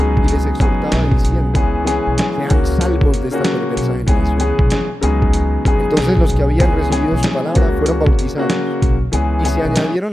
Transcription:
Already playing: upright bass C#2, grand piano C#3 F#3 G#3 B3
0.00 grand piano D#4 G#4
0.17 kick
0.28 closed hi-hat
0.60 grand piano C#3 F#3 G#3 B3 D#4 G#4, kick, closed hi-hat
0.92 upright bass B1, snare, closed hi-hat
1.11 kick
1.24 upright bass B1, closed hi-hat
1.54 upright bass C#2, grand piano E3 G#3 B3 C#4 G#4, kick, closed hi-hat
1.84 grand piano E3 G#3 B3 C#4 G#4, snare, closed hi-hat
2.06 upright bass B1
2.18 snare, closed hi-hat
2.48 upright bass C#2, grand piano C#3 A#3 C#4 F#4, kick, closed hi-hat
2.81 closed hi-hat
3.01 kick
3.14 closed hi-hat
3.31 grand piano C#3 A#3 C#4 F#4
3.44 snare, closed hi-hat
3.76 upright bass B1, closed hi-hat
4.06 upright bass C#2, grand piano E3 G#3 B3 C#4 G#4, kick, closed hi-hat
4.38 grand piano E3 G#3 B3 C#4 G#4, closed hi-hat
4.59 upright bass B1, kick
4.70 snare, closed hi-hat
5.01 upright bass C#2, grand piano C#3 F#3 G#3 B3 D#4 G#4, closed hi-hat
5.22 kick
5.33 closed hi-hat
5.65 grand piano C#3 F#3 G#3 B3 D#4 G#4, kick, closed hi-hat
5.97 upright bass B1, snare, closed hi-hat
6.17 kick
6.29 upright bass B1, closed hi-hat
6.59 upright bass C#2, grand piano E3 G#3 B3 C#4 G#4, kick, closed hi-hat
6.90 grand piano E3 G#3 B3 C#4 G#4, snare, closed hi-hat
7.12 upright bass B1
7.23 snare, closed hi-hat
7.54 upright bass C#2, grand piano C#3 A#3 C#4 F#4, kick, closed hi-hat
7.86 closed hi-hat
8.06 kick
8.19 closed hi-hat
8.37 grand piano C#3 A#3 C#4 F#4
8.50 snare, closed hi-hat
8.82 upright bass B1, kick, closed hi-hat
9.12 upright bass C#2, grand piano E3 G#3 B3 C#4 G#4, closed hi-hat
9.43 grand piano E3 G#3 B3 C#4 G#4, closed hi-hat
9.64 upright bass B1
9.76 snare, closed hi-hat

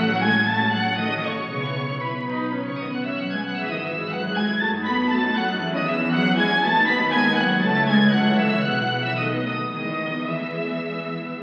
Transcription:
Already playing: double bass section A1, cello section F#3, violin section F#6
0.00 violin section F#5
0.10 viola section C#4 F#4
0.22 cello section G#3, viola section A3 A4, violin section G#5 G#6
0.36 viola section C#4 F#4
0.46 cello section A3, viola section A3 A4, violin section A5 A6
0.60 viola section C#4 F#4
0.72 cello section F#3, viola section A3 A4, violin section F#5 F#6
0.85 viola section C#4 F#4
0.97 cello section D#3, viola section A3 A4, violin section D#5 D#6
1.11 viola section C#4 F#4
1.23 cello section C#3, viola section A3 A4, violin section C#5 C#6
1.38 viola section C#4 F#4
1.50 double bass section B1, cello section C#3, viola section B3 G#4, violin section C#5 C#6
1.64 viola section E4 B4
1.77 viola section B3 G#4
1.90 viola section E4 B4
2.02 cello section B2, viola section E4, violin section B4 B5
2.29 viola section D#4
2.55 viola section C#4
2.67 cello section C#3, violin section C#5 C#6
2.80 cello section D#3, viola section B3, violin section D#5 D#6
2.93 cello section F#3, violin section F#5 F#6
3.06 cello section E3, viola section C#4, violin section E5 E6
3.19 cello section F#3, violin section F#5 F#6
3.32 cello section G#3, viola section B3, violin section G#5 G#6
3.45 cello section F#3, violin section F#5 F#6
3.58 double bass section G#1, cello section E3, viola section G#4 B4, violin section E5 E6
3.71 cello section D#3, viola section E4 G#4, violin section D#5 D#6
3.83 cello section E3, viola section G#4 B4, violin section E5 E6
3.98 viola section E4 G#4
4.10 cello section F#3, viola section G#4 B4, violin section F#5 F#6
4.23 viola section E4 G#4
4.35 cello section G#3, viola section G#4 B4, violin section G#5 G#6
4.49 viola section E4 G#4
4.61 double bass section F#2, cello section A3, viola section F#4 A4, violin section A5 A6
4.74 viola section D#4 F#4
4.86 cello section B3, viola section F#4 A4, violin section B5 B6
4.98 viola section D#4 F#4
5.12 cello section A3, viola section F#4 A4, violin section A5 A6
5.24 viola section D#4 F#4
5.37 cello section F#3, viola section F#4 A4, violin section F#5 F#6
5.49 viola section D#4 F#4
5.62 double bass section E2, viola section E4 G#4
5.74 cello section D#3, viola section C#4 E4, violin section D#5 D#6
5.88 cello section E3, viola section E4 G#4, violin section E5 E6
6.00 viola section C#4 E4
6.12 cello section F#3, viola section E4 G#4, violin section F#5 F#6
6.25 viola section C#4 E4
6.37 cello section G#3, viola section E4 G#4, violin section G#5 G#6
6.50 viola section C#4 E4
6.63 double bass section D#2, cello section A3, viola section B3 F#4, violin section A5 A6
6.75 viola section D#4 B4
6.88 cello section B3, viola section B3 F#4, violin section B5 B6
7.01 viola section D#4 B4
7.12 cello section G#3, viola section B3 F#4, violin section G#5 G#6
7.27 viola section D#4 B4
7.38 cello section F#3, viola section B3 F#4, violin section F#5 F#6
7.52 viola section D#4 B4
7.63 double bass section C#2, cello section A3, viola section C#4 A4, violin section A5 A6
7.77 viola section E4 C#5
7.88 cello section G#3, viola section C#4 A4, violin section G#5 G#6
8.03 viola section E4 C#5
8.14 cello section F#3, viola section C#4 A4, violin section F#5 F#6
8.28 viola section E4 C#5
8.39 cello section E3, viola section C#4 A4, violin section E5 E6
8.54 viola section E4 C#5
8.65 double bass section B1, cello section F#3, viola section B3 G#4, violin section F#5 F#6
8.79 viola section E4 B4
8.92 viola section B3 G#4
9.05 cello section E3, viola section E4 B4, violin section E5 E6
9.18 cello section D#3, viola section A3 A4, violin section D#5 D#6
9.32 viola section B3 B4
9.45 cello section D#3, viola section A3 A4, violin section D#5 D#6
9.59 viola section B3 B4
9.73 double bass section E2, cello section D#3, viola section G#3 G#4, violin section D#5 D#6
9.87 viola section B3 B4
10.00 viola section G#3 G#4
10.14 viola section B3 B4
10.27 cello section E3, viola section G#3 G#4, violin section E5 E6
10.40 viola section B3 B4
10.54 viola section G#3 G#4
10.67 viola section B3 B4
10.81 viola section G#3 G#4
10.95 viola section B3 B4
11.09 viola section G#3 G#4
11.22 viola section B3 B4
11.36 viola section G#3 G#4

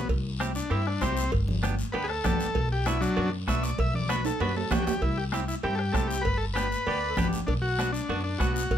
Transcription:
0.09 upright bass C2, bombo low, cowbell, high conga, long guiro
0.40 clean electric guitar C4 E4 G4, bombo rim, high conga, short guiro
0.55 transistor combo organ D4, short guiro
0.70 upright bass G2, clean electric guitar C4 E4 G4, transistor combo organ E4, cowbell, high conga, long guiro
0.87 transistor combo organ D4, bombo rim
1.01 upright bass C2, transistor combo organ C4, clean electric guitar C4 E4 G4, bombo low, bombo rim, high conga, low timbale, short guiro
1.17 short guiro
1.32 upright bass G1, bombo low, cowbell, high conga, long guiro
1.48 low conga
1.63 clean electric guitar B3 D4 G4, bombo rim, high conga, short guiro
1.79 short guiro
1.92 upright bass D2, clean electric guitar B3 D4 G4, transistor combo organ B4, cowbell, high conga, long guiro
2.04 transistor combo organ G#4
2.08 transistor combo organ A4, bombo rim
2.24 upright bass G1, clean electric guitar B3 D4 G4, bombo low, bombo rim, high conga, low conga, short guiro
2.40 short guiro
2.55 upright bass B1, bombo low, cowbell, high conga, long guiro
2.72 transistor combo organ G4
2.86 clean electric guitar B3 D4 F#4, transistor combo organ E4, bombo rim, high conga, short guiro
3.01 transistor combo organ F#3 D4, short guiro
3.16 upright bass F#2, clean electric guitar B3 D4 F#4, cowbell, high conga, long guiro
3.48 upright bass B1, clean electric guitar B3 D4 F#4, transistor combo organ E5, bombo low, bombo rim, high conga, short guiro
3.63 transistor combo organ D5, short guiro
3.78 upright bass B1, transistor combo organ E5, bombo low, cowbell, high conga, long guiro
3.94 transistor combo organ D5, low conga
4.09 clean electric guitar B3 D4 F#4, transistor combo organ B4, bombo rim, high conga, short guiro
4.25 transistor combo organ A4, high timbale, short guiro
4.40 upright bass F#2, clean electric guitar B3 D4 F#4, transistor combo organ B4, cowbell, high conga, low timbale, long guiro
4.56 transistor combo organ A4, low timbale
4.71 upright bass E2, clean electric guitar B3 D4 F#4, transistor combo organ G4, bombo low, bombo rim, high conga, low conga, low timbale, short guiro
4.82 transistor combo organ F#4
4.87 upright bass D2, transistor combo organ G4, low timbale, short guiro
5.02 upright bass C2, transistor combo organ E4, bombo low, cowbell, high conga, long guiro
5.18 transistor combo organ G4
5.32 clean electric guitar C4 E4 G4, transistor combo organ E4, bombo rim, high conga, short guiro
5.48 transistor combo organ E4, short guiro
5.63 upright bass G2, clean electric guitar C4 E4 G4, transistor combo organ G4, cowbell, high conga, long guiro
5.75 transistor combo organ G4 A4, bombo rim
5.92 upright bass C2, clean electric guitar C4 E4 G4, transistor combo organ A4, bombo low, bombo rim, high conga, low timbale, short guiro
6.08 transistor combo organ G4, short guiro
6.22 upright bass G1, transistor combo organ B4, bombo low, cowbell, high conga, long guiro
6.38 transistor combo organ A4
6.54 clean electric guitar B3 D4 G4, transistor combo organ B4, bombo rim, high conga, short guiro
6.72 short guiro
6.87 upright bass D2, clean electric guitar B3 D4 G4, accordion D5, cowbell, high conga, long guiro
7.10 accordion A4
7.17 upright bass G1, clean electric guitar B3 D4 G4, accordion G4, bombo low, bombo rim, high conga, low conga, short guiro
7.33 short guiro
7.47 upright bass B1, transistor combo organ D4, bombo low, cowbell, high conga, long guiro
7.62 transistor combo organ F#4
7.79 clean electric guitar B3 D4 F#4, bombo rim, high conga, short guiro
7.93 transistor combo organ D4, short guiro
8.09 upright bass F#2, clean electric guitar B3 D4 F#4, cowbell, high conga, long guiro
8.24 transistor combo organ D4
8.38 upright bass B1, clean electric guitar B3 D4 F#4, transistor combo organ F#4, bombo low, bombo rim, high conga, short guiro
8.54 transistor combo organ F#4, short guiro
8.71 upright bass B1, bombo low, cowbell, high conga, long guiro

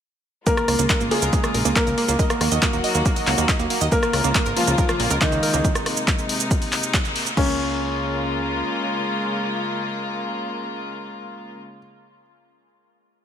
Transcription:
0.47 string section C#3 G#3 A#3 F4, synth arpeggio sound A#3, grand piano A#3 A#4, kick, closed hi-hat, shaker
0.57 synth arpeggio sound A#4, cross-stick, shaker
0.68 analog synth bass C#2, synth arpeggio sound A#3, cross-stick, open hi-hat
0.79 analog synth bass C#2, synth arpeggio sound A#3, closed hi-hat, shaker
0.90 synth arpeggio sound A#4, kick, clap, closed hi-hat, shaker
1.00 analog synth bass G#1, synth arpeggio sound A#3, shaker
1.11 grand piano G#3 G#4, synth arpeggio sound A#3, open hi-hat
1.22 analog synth bass C#2, synth arpeggio sound A#4, closed hi-hat, shaker
1.33 synth arpeggio sound A#3, kick, closed hi-hat, shaker
1.44 synth arpeggio sound A#3, cross-stick, shaker
1.54 analog synth bass A#1, synth arpeggio sound A#4, open hi-hat
1.65 analog synth bass C#2, synth arpeggio sound A#3, closed hi-hat, shaker
1.76 synth arpeggio sound A#3, grand piano A#3 A#4, kick, clap, closed hi-hat, shaker
1.87 analog synth bass C#2, synth arpeggio sound A#4, closed hi-hat, shaker
1.98 synth arpeggio sound A#3, open hi-hat
2.08 analog synth bass C#2, synth arpeggio sound A#3, closed hi-hat, shaker
2.19 string section D#3 F#3 F#4, synth arpeggio sound D#5, kick, closed hi-hat, shaker
2.30 synth arpeggio sound A#3, cross-stick, closed hi-hat, shaker
2.41 analog synth bass D#2, synth arpeggio sound A#3, cross-stick, open hi-hat
2.52 analog synth bass D#2, synth arpeggio sound D#5, closed hi-hat, shaker
2.62 synth arpeggio sound A#3, kick, clap, closed hi-hat, shaker
2.73 analog synth bass D#1, synth arpeggio sound A#3, closed hi-hat, shaker
2.84 synth arpeggio sound D#5, open hi-hat
2.95 analog synth bass D#2, synth arpeggio sound A#3, closed hi-hat, shaker
3.06 synth arpeggio sound A#3, kick, closed hi-hat, shaker
3.16 synth arpeggio sound D#5, open hi-hat, shaker
3.27 analog synth bass C#2, synth arpeggio sound A#3, clap, open hi-hat
3.38 analog synth bass D#2, synth arpeggio sound A#3, closed hi-hat, shaker
3.49 synth arpeggio sound D#5, kick, clap, closed hi-hat, shaker
3.59 analog synth bass D#2, synth arpeggio sound A#3, closed hi-hat, shaker
3.70 synth arpeggio sound A#3, open hi-hat
3.81 analog synth bass D#2, synth arpeggio sound D#5, closed hi-hat, shaker
3.92 string section C#3 G#3 F4, synth arpeggio sound A#3, grand piano A#3 A#4, kick, closed hi-hat, shaker
4.03 synth arpeggio sound A#3, cross-stick, shaker
4.13 analog synth bass C#2, synth arpeggio sound A#4, cross-stick, open hi-hat
4.24 analog synth bass C#2, synth arpeggio sound A#3, closed hi-hat, shaker
4.35 synth arpeggio sound A#3, kick, clap, closed hi-hat, shaker
4.46 analog synth bass G#1, synth arpeggio sound A#4, shaker
4.57 grand piano F3 F4, synth arpeggio sound A#3, open hi-hat
4.67 analog synth bass C#2, synth arpeggio sound A#3, closed hi-hat, shaker
4.78 synth arpeggio sound A#4, kick, closed hi-hat, shaker
4.89 synth arpeggio sound A#3, cross-stick, shaker
5.00 analog synth bass A#1, synth arpeggio sound A#3, open hi-hat
5.10 analog synth bass C#2, synth arpeggio sound A#4, closed hi-hat, shaker
5.21 grand piano D#3 D#4, synth arpeggio sound A#3, kick, clap, closed hi-hat, shaker
5.32 analog synth bass C#2, synth arpeggio sound A#3, closed hi-hat, shaker
5.43 synth arpeggio sound A#4, open hi-hat
5.54 analog synth bass C#2, synth arpeggio sound A#3, closed hi-hat, shaker
5.64 string section C3 D#4, kick, closed hi-hat, shaker
5.75 cross-stick, closed hi-hat, shaker
5.86 cross-stick, open hi-hat
5.97 closed hi-hat, shaker
6.08 kick, clap, closed hi-hat, shaker
6.19 closed hi-hat, shaker
6.29 open hi-hat
6.40 closed hi-hat, shaker
6.51 kick, closed hi-hat, shaker
6.62 open hi-hat, shaker
6.72 clap, open hi-hat
6.83 closed hi-hat, shaker
6.94 kick, clap, closed hi-hat, shaker
7.05 closed hi-hat, shaker
7.16 open hi-hat
7.26 closed hi-hat, shaker
7.37 analog synth bass C#2, string section C#3 G#3 A#3 F4, synth arpeggio sound A#3, grand piano C#4, kick, crash

